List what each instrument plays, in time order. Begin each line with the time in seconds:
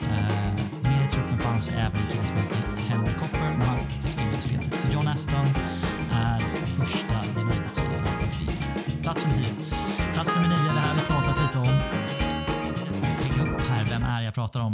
0.01 fingered electric bass D#2, clean electric guitar C#3 D#3 A#3 C#4, muted clean electric guitar stroke, closed hi-hat, high conga, shekere
0.17 closed hi-hat, low conga, claves, shekere
0.28 clean electric guitar F3 A#3 C#4 G#4, snare, closed hi-hat, high conga, shekere
0.44 fingered electric bass G#2, kick, closed hi-hat, shekere
0.57 snare, closed hi-hat, high conga, claves, shekere
0.71 clean electric guitar D#3, closed hi-hat, high conga, shekere
0.84 fingered electric bass D#2, clean electric guitar D#3 A#3 C#4 G#4, kick, closed hi-hat, shekere
0.99 clean electric guitar G3 A#3 C#4 G#4, closed hi-hat, high conga, shekere
1.12 fingered electric bass F2, clean electric guitar D#3 G#3 C4 G4, tonewheel organ F3 A#3 D#4 G#4, kick, closed hi-hat, high conga, low conga, claves, shekere
1.28 closed hi-hat, shekere
1.38 clean electric guitar D#3 G#3 C4 G4, tonewheel organ F3 A#3 D#4 G#4, kick, snare, closed hi-hat, high conga, shekere
1.54 fingered electric bass D#2, closed hi-hat, claves, shekere
1.65 tonewheel organ F3 A#3 D#4 F4, clean electric guitar F3, closed hi-hat, high conga
1.70 shekere
1.82 clean electric guitar F3, kick, closed hi-hat, shekere
1.95 fingered electric bass D#2, clean electric guitar D#3 G#3 G4, tonewheel organ D#4 G#4, open hi-hat, claves, shekere
2.09 clean electric guitar D#3, tonewheel organ F3 A#3 D#4 G#4, snare, closed hi-hat, low conga, shekere
2.23 fingered electric bass F2, clean electric guitar D#3 G#3 C4 G4, closed hi-hat, high conga, shekere
2.36 tonewheel organ F3 A#3 D#4 F4, snare, closed hi-hat, low conga, claves
2.40 shekere
2.50 clean electric guitar D#3 G3 G#3 G4, muted clean electric guitar stroke, snare, closed hi-hat, high conga, shekere
2.63 fingered electric bass G#2, tonewheel organ F3 A#3 D#4 G4, kick, closed hi-hat
2.69 shekere
2.78 closed hi-hat, high conga, claves, shekere
2.91 tonewheel organ F3 A#3 D#4 G#4, clean electric guitar G3, closed hi-hat, high conga
2.97 shekere
3.05 fingered electric bass F2, clean electric guitar D#3 G#3 C4 G4, kick, closed hi-hat
3.09 shekere
3.20 snare, closed hi-hat, high conga, shekere
3.33 fingered electric bass D#2, clean electric guitar D#3 A#3 C#4 G#4, tonewheel organ F3 A#3 D#4 G#4, muted clean electric guitar stroke, kick, closed hi-hat, high conga, low conga, claves, shekere
3.49 closed hi-hat, shekere
3.61 clean electric guitar D#3 A#3 C#4, muted clean electric guitar stroke, kick, snare, closed hi-hat, high conga
3.65 shekere
3.77 fingered electric bass C#2, kick, snare, closed hi-hat, claves, shekere
3.89 closed hi-hat, high conga, shekere
4.04 clean electric guitar D#3, kick, snare, closed hi-hat, shekere
4.16 fingered electric bass C#2, clean electric guitar D#3 A#3 C#4 G#4, open hi-hat, claves, shekere
4.32 clean electric guitar C#3, snare, low conga, shekere
4.45 fingered electric bass D#2, clean electric guitar C#3, closed hi-hat, high conga, shekere
4.58 closed hi-hat, low conga, claves, shekere
4.71 clean electric guitar D#3 F3 A#3 C#4 G#4, snare, closed hi-hat, high conga, shekere
4.88 fingered electric bass G#2, kick, snare, closed hi-hat, shekere
5.00 closed hi-hat, high conga, claves, shekere
5.15 clean electric guitar D#3, closed hi-hat, high conga, shekere
5.28 fingered electric bass D#2, clean electric guitar D#3 A#3 C#4 G#4, kick, closed hi-hat, shekere
5.43 clean electric guitar G3, snare, closed hi-hat, high conga, shekere
5.54 fingered electric bass F2, clean electric guitar D#3 G#3 C4 G4, tonewheel organ F3 A#3 D#4 G#4, kick, closed hi-hat, high conga, low conga, claves, shekere
5.71 closed hi-hat, shekere
5.83 clean electric guitar D#3 G#3 C4 G4, tonewheel organ F3 A#3 D#4 G#4, kick, snare, closed hi-hat, high conga, shekere
5.99 fingered electric bass D#2, snare, closed hi-hat, claves, shekere
6.10 clean electric guitar F3, tonewheel organ F3 A#3 D#4 G#4, closed hi-hat, high conga, shekere
6.25 clean electric guitar F3, kick, closed hi-hat, shekere
6.39 fingered electric bass D#2, clean electric guitar D#3 G#3 C4 G4, tonewheel organ D#4 G#4, open hi-hat, claves, shekere
6.53 clean electric guitar D#3, tonewheel organ F3 A#3 D#4 F4, snare, closed hi-hat, shekere
6.66 fingered electric bass F2, closed hi-hat, high conga, shekere
6.80 tonewheel organ F3 A#3 D#4 G4, closed hi-hat, low conga, claves
6.84 shekere
6.93 clean electric guitar D#3 G3 G#3 G4, snare, closed hi-hat, high conga, shekere
7.08 fingered electric bass G#2, tonewheel organ F3 A#3 D#4 G#4, kick, snare, closed hi-hat, shekere
7.22 snare, closed hi-hat, high conga, claves, shekere
7.35 tonewheel organ F3 A#3 D#4 F4, clean electric guitar F3, closed hi-hat
7.40 shekere
7.50 fingered electric bass F2, clean electric guitar D#3 G#3 C4 G4, kick, closed hi-hat, shekere
7.65 closed hi-hat, high conga, shekere
7.75 fingered electric bass D#2, clean electric guitar C#3 D#3 A#3 G#4, tonewheel organ F3 A#3 D#4 G#4, muted clean electric guitar stroke, kick, closed hi-hat, high conga, low conga, claves, shekere
7.93 closed hi-hat, shekere
8.05 clean electric guitar D#3 A#3 C#4 G#4, kick, snare, closed hi-hat, high conga, shekere
8.20 fingered electric bass C#2, kick, snare, closed hi-hat, claves, shekere
8.33 closed hi-hat, high conga, shekere
8.47 clean electric guitar D#3, kick, snare, closed hi-hat, shekere
8.60 fingered electric bass C#2, clean electric guitar D#3 A#3 C#4, muted clean electric guitar stroke, open hi-hat, claves, shekere
8.75 muted clean electric guitar stroke, snare, high conga, shekere
8.86 fingered electric bass D#2, clean electric guitar C#3, closed hi-hat, high conga, shekere
9.03 closed hi-hat, low conga, claves, shekere
9.15 clean electric guitar D#3 F3 A#3 C#4 G#4, snare, closed hi-hat, high conga, shekere
9.31 fingered electric bass G#2, kick, snare, closed hi-hat, shekere
9.43 snare, closed hi-hat, high conga, claves, shekere
9.57 clean electric guitar D#3, closed hi-hat, high conga
9.62 shekere
9.71 fingered electric bass D#2, clean electric guitar D#3 C#4 G#4, muted clean electric guitar stroke, kick, closed hi-hat, shekere
9.85 clean electric guitar G3, snare, closed hi-hat, high conga
9.89 shekere
9.98 fingered electric bass F2, clean electric guitar D#3 G#3 C4 G4, tonewheel organ F3 A#3 D#4 G#4, kick, closed hi-hat, low conga, claves, shekere
10.15 snare
10.25 clean electric guitar D#3 F3 G#3 C4 G4, tonewheel organ F3 A#3 D#4 G#4, tenor saxophone G#4, snare, closed hi-hat, high conga, shekere
10.42 fingered electric bass F2, clean electric guitar D#3, claves, shekere
10.54 muted fingered electric bass stroke, snare, closed hi-hat, high conga, shekere
10.69 fingered electric bass A#2, tenor saxophone F4, snare, high conga
10.81 fingered electric bass F2, clean electric guitar D#3 F3 G#3 C4 G4, open hi-hat, high conga, low conga, claves, shekere
10.96 tenor saxophone D#4, muted fingered electric bass stroke, snare, closed hi-hat, high conga, shekere
11.08 fingered electric bass F2, clean electric guitar D#3, tonewheel organ F3 A#3 D#4 A#4, tenor saxophone F4, kick, closed hi-hat, shekere
11.24 kick, high conga, claves
11.36 clean electric guitar G#3 C4 G4, tenor saxophone F4, muted clean electric guitar stroke, kick, closed hi-hat, shekere
11.52 closed hi-hat, shekere
11.64 fingered electric bass C2, tenor saxophone D#4, closed hi-hat, high conga, claves, shekere
11.80 clean electric guitar G#3 C4 G4, kick
11.90 fingered electric bass G#2, clean electric guitar D#3 F3 G#3 C4 G4, tonewheel organ F3 A#3 D#4 G#4, closed hi-hat, low conga, shekere
11.94 tenor saxophone C#4
12.07 clean electric guitar C#3, snare, high conga, shekere
12.19 fingered electric bass D#2, clean electric guitar D#3 A#3 C#4 G#4, tonewheel organ F3 A#3 D#4 G#4, kick, closed hi-hat, claves, shekere
12.47 clean electric guitar D#3 A#3 C#4 G#4, tonewheel organ F3 A#3 D#4 G#4, kick, snare, closed hi-hat, high conga, shekere
12.62 fingered electric bass D#2, closed hi-hat, claves, shekere
12.75 clean electric guitar F3, closed hi-hat, shekere
12.90 fingered electric bass G2, snare, high conga
13.02 fingered electric bass D#2, clean electric guitar D#3 A#3 C#4 G#4, snare, open hi-hat, high conga, low conga, claves, shekere
13.18 snare, closed hi-hat, high conga, shekere
13.30 fingered electric bass D#2, clean electric guitar C#3, tonewheel organ F3 A#3 D#4 G#4, kick, closed hi-hat, shekere
13.45 clean electric guitar C3, kick, high conga, claves
13.58 clean electric guitar D#3 A#3 C#4 G#4, kick, closed hi-hat, shekere
13.73 clean electric guitar C#3, snare, shekere
13.86 fingered electric bass A#1, closed hi-hat, high conga, claves, shekere
14.01 clean electric guitar C#4, muted clean electric guitar stroke, kick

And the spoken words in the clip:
Eh, mer i truppen fanns även en kille som hette Henry Cockburn, men han fick ingen speltid. Så John Aston är den första United-spelaren i VM. Plats nummer 10. Plats nummer 9, det här har vi pratat lite om. Jag tänkte att jag skulle pegga upp här, vem är jag pratar om?